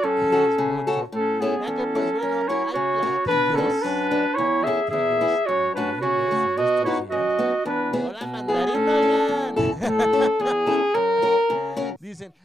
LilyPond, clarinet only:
\new Staff \with { instrumentName = "Clarinet" } { \time 2/4 \key fis \minor \tempo 4 = 110 cis'4. r8 | \key a \major cis'8 b8 cis'4 | cis'8 e'8 fis'4 | d'8 cis'8 d'4 |
e'8 gis'8 gis'4 | fis'8 d'8 fis'4 | fis'8 e'8 fis'4 | d'8 r4 b8 |
cis'4. r8 | r2 | r2 | }